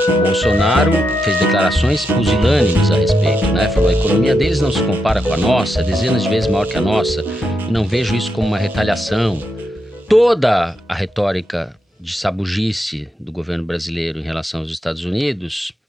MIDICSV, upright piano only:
0, 0, Header, 1, 2, 480
1, 0, Start_track
1, 0, Tempo, 333333
1, 1562, Time_signature, 4, 2, 24, 8
1, 20606, End_track
2, 0, Start_track
2, 0, Title_t, "Upright piano"
2, 0, Program_c, 0, 0
2, 112, Note_on_c, 0, 63, 64
2, 119, Note_on_c, 0, 66, 56
2, 126, Note_on_c, 0, 71, 71
2, 452, Note_off_c, 0, 63, 0
2, 455, Note_off_c, 0, 66, 0
2, 459, Note_off_c, 0, 71, 0
2, 1086, Note_on_c, 0, 63, 61
2, 1090, Note_on_c, 0, 66, 58
2, 1094, Note_on_c, 0, 71, 64
2, 1168, Note_off_c, 0, 63, 0
2, 1169, Note_off_c, 0, 66, 0
2, 1172, Note_off_c, 0, 71, 0
2, 1323, Note_on_c, 0, 63, 66
2, 1328, Note_on_c, 0, 66, 53
2, 1335, Note_on_c, 0, 73, 70
2, 1575, Note_off_c, 0, 63, 0
2, 1577, Note_off_c, 0, 66, 0
2, 1581, Note_off_c, 0, 73, 0
2, 2042, Note_on_c, 0, 63, 79
2, 2049, Note_on_c, 0, 66, 70
2, 2056, Note_on_c, 0, 71, 83
2, 2379, Note_off_c, 0, 63, 0
2, 2382, Note_off_c, 0, 66, 0
2, 2386, Note_off_c, 0, 71, 0
2, 3008, Note_on_c, 0, 63, 80
2, 3014, Note_on_c, 0, 66, 69
2, 3021, Note_on_c, 0, 71, 74
2, 3090, Note_off_c, 0, 63, 0
2, 3093, Note_off_c, 0, 66, 0
2, 3097, Note_off_c, 0, 71, 0
2, 3251, Note_on_c, 0, 63, 74
2, 3258, Note_on_c, 0, 66, 64
2, 3263, Note_on_c, 0, 71, 86
2, 3488, Note_off_c, 0, 63, 0
2, 3492, Note_off_c, 0, 66, 0
2, 3494, Note_off_c, 0, 71, 0
2, 3969, Note_on_c, 0, 64, 66
2, 3974, Note_on_c, 0, 68, 63
2, 3981, Note_on_c, 0, 71, 78
2, 4220, Note_off_c, 0, 64, 0
2, 4222, Note_off_c, 0, 68, 0
2, 4226, Note_off_c, 0, 71, 0
2, 4686, Note_on_c, 0, 64, 63
2, 4694, Note_on_c, 0, 68, 54
2, 4696, Note_on_c, 0, 71, 62
2, 4770, Note_off_c, 0, 64, 0
2, 4774, Note_off_c, 0, 68, 0
2, 4775, Note_off_c, 0, 71, 0
2, 4927, Note_on_c, 0, 64, 65
2, 4928, Note_on_c, 0, 68, 59
2, 4938, Note_on_c, 0, 73, 73
2, 5263, Note_off_c, 0, 64, 0
2, 5263, Note_off_c, 0, 68, 0
2, 5268, Note_off_c, 0, 73, 0
2, 5885, Note_on_c, 0, 61, 68
2, 5893, Note_on_c, 0, 64, 68
2, 5901, Note_on_c, 0, 69, 70
2, 6138, Note_off_c, 0, 61, 0
2, 6142, Note_off_c, 0, 64, 0
2, 6145, Note_off_c, 0, 69, 0
2, 6600, Note_on_c, 0, 61, 55
2, 6605, Note_on_c, 0, 64, 49
2, 6609, Note_on_c, 0, 71, 63
2, 6687, Note_off_c, 0, 61, 0
2, 6689, Note_off_c, 0, 64, 0
2, 6692, Note_off_c, 0, 71, 0
2, 6843, Note_on_c, 0, 61, 90
2, 6849, Note_on_c, 0, 64, 73
2, 6854, Note_on_c, 0, 69, 96
2, 7180, Note_off_c, 0, 61, 0
2, 7183, Note_off_c, 0, 64, 0
2, 7186, Note_off_c, 0, 69, 0
2, 7793, Note_on_c, 0, 59, 71
2, 7796, Note_on_c, 0, 63, 60
2, 7803, Note_on_c, 0, 66, 74
2, 8051, Note_off_c, 0, 59, 0
2, 8053, Note_off_c, 0, 63, 0
2, 8056, Note_off_c, 0, 66, 0
2, 8515, Note_on_c, 0, 59, 63
2, 8521, Note_on_c, 0, 63, 46
2, 8529, Note_on_c, 0, 66, 55
2, 8604, Note_off_c, 0, 59, 0
2, 8607, Note_off_c, 0, 63, 0
2, 8611, Note_off_c, 0, 66, 0
2, 8762, Note_on_c, 0, 59, 73
2, 8765, Note_on_c, 0, 63, 63
2, 8772, Note_on_c, 0, 66, 75
2, 9099, Note_off_c, 0, 59, 0
2, 9101, Note_off_c, 0, 63, 0
2, 9104, Note_off_c, 0, 66, 0
2, 9714, Note_on_c, 0, 59, 67
2, 9721, Note_on_c, 0, 63, 62
2, 9728, Note_on_c, 0, 69, 77
2, 9971, Note_off_c, 0, 59, 0
2, 9974, Note_off_c, 0, 63, 0
2, 9978, Note_off_c, 0, 69, 0
2, 10443, Note_on_c, 0, 59, 62
2, 10445, Note_on_c, 0, 63, 52
2, 10455, Note_on_c, 0, 66, 55
2, 10527, Note_off_c, 0, 59, 0
2, 10528, Note_off_c, 0, 63, 0
2, 10533, Note_off_c, 0, 66, 0
2, 10678, Note_on_c, 0, 59, 79
2, 10687, Note_on_c, 0, 63, 70
2, 10690, Note_on_c, 0, 68, 81
2, 11016, Note_off_c, 0, 59, 0
2, 11021, Note_off_c, 0, 63, 0
2, 11022, Note_off_c, 0, 68, 0
2, 11630, Note_on_c, 0, 59, 68
2, 11638, Note_on_c, 0, 64, 60
2, 11642, Note_on_c, 0, 68, 77
2, 11888, Note_off_c, 0, 59, 0
2, 11892, Note_off_c, 0, 64, 0
2, 11894, Note_off_c, 0, 68, 0
2, 12362, Note_on_c, 0, 59, 57
2, 12365, Note_on_c, 0, 64, 51
2, 12374, Note_on_c, 0, 68, 63
2, 12446, Note_off_c, 0, 59, 0
2, 12448, Note_off_c, 0, 64, 0
2, 12452, Note_off_c, 0, 68, 0
2, 12596, Note_on_c, 0, 59, 64
2, 12604, Note_on_c, 0, 64, 60
2, 12607, Note_on_c, 0, 71, 68
2, 12935, Note_off_c, 0, 59, 0
2, 12939, Note_off_c, 0, 64, 0
2, 12940, Note_off_c, 0, 71, 0
2, 13555, Note_on_c, 0, 61, 70
2, 13559, Note_on_c, 0, 64, 62
2, 13566, Note_on_c, 0, 69, 83
2, 13810, Note_off_c, 0, 61, 0
2, 13812, Note_off_c, 0, 64, 0
2, 13816, Note_off_c, 0, 69, 0
2, 14275, Note_on_c, 0, 61, 58
2, 14286, Note_on_c, 0, 64, 58
2, 14290, Note_on_c, 0, 69, 64
2, 14362, Note_off_c, 0, 61, 0
2, 14367, Note_off_c, 0, 64, 0
2, 14370, Note_off_c, 0, 69, 0
2, 14520, Note_on_c, 0, 61, 77
2, 14525, Note_on_c, 0, 64, 81
2, 14529, Note_on_c, 0, 68, 83
2, 14857, Note_off_c, 0, 61, 0
2, 14859, Note_off_c, 0, 64, 0
2, 14861, Note_off_c, 0, 68, 0
2, 15480, Note_on_c, 0, 63, 72
2, 15485, Note_on_c, 0, 66, 62
2, 15491, Note_on_c, 0, 71, 84
2, 15732, Note_off_c, 0, 63, 0
2, 15735, Note_off_c, 0, 66, 0
2, 15738, Note_off_c, 0, 71, 0
2, 16193, Note_on_c, 0, 63, 60
2, 16201, Note_on_c, 0, 66, 56
2, 16205, Note_on_c, 0, 71, 64
2, 16281, Note_off_c, 0, 63, 0
2, 16285, Note_off_c, 0, 66, 0
2, 16287, Note_off_c, 0, 71, 0
2, 16435, Note_on_c, 0, 63, 72
2, 16439, Note_on_c, 0, 66, 61
2, 16445, Note_on_c, 0, 71, 73
2, 16774, Note_off_c, 0, 63, 0
2, 16776, Note_off_c, 0, 66, 0
2, 16778, Note_off_c, 0, 71, 0
2, 17387, Note_on_c, 0, 63, 73
2, 17394, Note_on_c, 0, 66, 76
2, 17398, Note_on_c, 0, 69, 93
2, 17646, Note_off_c, 0, 63, 0
2, 17649, Note_off_c, 0, 66, 0
2, 17651, Note_off_c, 0, 69, 0
2, 18109, Note_on_c, 0, 63, 67
2, 18116, Note_on_c, 0, 66, 55
2, 18121, Note_on_c, 0, 69, 75
2, 18198, Note_off_c, 0, 63, 0
2, 18202, Note_off_c, 0, 66, 0
2, 18205, Note_off_c, 0, 69, 0
2, 18352, Note_on_c, 0, 63, 85
2, 18358, Note_on_c, 0, 66, 71
2, 18364, Note_on_c, 0, 71, 78
2, 18692, Note_off_c, 0, 63, 0
2, 18695, Note_off_c, 0, 66, 0
2, 18698, Note_off_c, 0, 71, 0
2, 20606, End_track
0, 0, End_of_file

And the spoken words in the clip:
O Bolsonaro fez declarações pusilânimes a respeito, né? Falou a economia deles não se compara com a nossa, dezenas de vezes maior que a nossa, e não vejo isso como uma retaliação. Toda a retórica de sabugice do governo brasileiro em relação aos Estados Unidos